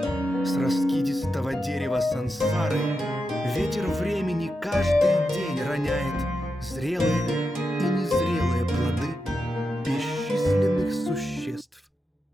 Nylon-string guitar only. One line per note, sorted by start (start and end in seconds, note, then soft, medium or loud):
0.05 0.62 D#3 medium
0.34 0.62 B3 soft
0.64 0.92 D#3 soft
0.92 1.20 B3 soft
1.22 1.50 D#3 soft
1.52 1.80 B3 soft
1.52 1.79 F5 medium
1.80 2.09 D#3 soft
1.80 2.08 D#5 medium
2.11 2.39 B3 soft
2.11 2.38 C#5 medium
2.41 2.98 G#3 medium
2.70 2.98 D#4 soft
3.00 3.27 G#3 soft
3.30 3.57 D#4 soft
3.58 3.86 G#3 medium
3.87 4.15 D#4 medium
4.18 4.44 G#3 soft
4.46 4.72 D#4 soft
4.71 5.28 F3 medium
5.01 5.28 C4 soft
5.30 5.57 F3 soft
5.59 5.86 C4 soft
5.86 6.13 F3 soft
6.13 6.41 C4 medium
6.42 6.70 F3 soft
6.70 6.98 C4 soft
6.98 7.54 A#3 medium
7.27 7.54 F4 soft
7.56 7.83 A#3 medium
7.83 8.11 F4 medium
8.11 8.39 A#3 medium
8.41 8.68 F4 medium
8.69 8.97 A#3 soft
8.98 9.26 F4 soft
9.25 9.84 D#3 medium
9.56 9.84 A#3 soft
9.85 10.14 D#3 soft
10.17 10.44 A#3 soft
10.45 11.61 G3 medium
10.75 11.05 D4 soft
11.06 11.35 F4 soft
11.37 11.61 D4 soft